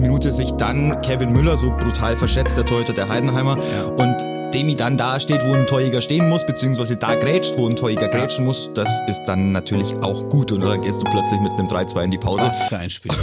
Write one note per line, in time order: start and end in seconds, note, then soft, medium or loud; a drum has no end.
0.00 1.31 C#2 loud
0.00 3.07 C#3 medium
0.00 3.55 C#3 medium
0.00 3.07 G#3 medium
0.00 3.07 B3 medium
0.00 3.51 B3 medium
0.00 3.08 D#4 medium
0.00 3.08 F4 medium
0.00 3.09 A#4 medium
0.00 0.87 D#5 medium
0.00 3.51 F5 medium
0.00 3.51 A#5 medium
0.00 1.31 D#6 medium
0.00 closed hi-hat medium
0.46 3.64 B3 medium
0.90 2.63 D#5 medium
0.90 clap loud
0.90 closed hi-hat medium
1.35 2.20 C#2 loud
1.35 2.67 A#4 medium
1.35 3.53 C#6 medium
1.35 kick medium
1.79 3.64 F4 medium
1.79 closed hi-hat medium
2.23 2.67 C#2 loud
2.23 kick medium
2.46 cross-stick loud
2.67 4.14 A#4 medium
3.11 3.55 C#3 medium
3.11 3.56 G#3 medium
3.11 3.56 B3 medium
3.11 3.55 D#4 medium
3.11 3.56 F4 medium
3.11 3.56 A#4 medium
3.54 7.04 D#3 medium
3.54 7.04 A#3 medium
3.54 7.05 D#4 medium
3.54 7.05 F#4 medium
3.54 7.06 C#5 medium
4.00 5.36 F#5 loud
5.32 5.55 D#5 loud
5.54 6.22 C#5 medium
6.20 7.04 D#5 loud
7.07 9.68 D#3 medium
7.07 9.69 A#3 medium
7.07 9.69 D#4 medium
7.07 9.70 F#4 medium
7.07 7.99 C#5 loud
7.07 9.70 C#5 medium
7.97 8.88 D#5 loud
8.85 10.13 F#5 loud
9.73 10.61 A2 medium
9.73 10.62 A3 medium
9.73 10.62 C4 medium
9.73 10.62 G4 medium
9.73 10.62 B4 medium
10.61 12.69 G#2 medium
10.61 12.69 G#3 medium
10.61 12.69 B3 medium
10.61 12.69 F#4 medium
10.61 12.69 A#4 medium
11.06 12.42 G#5 loud
12.38 12.59 F#5 loud
12.61 12.69 F#5 loud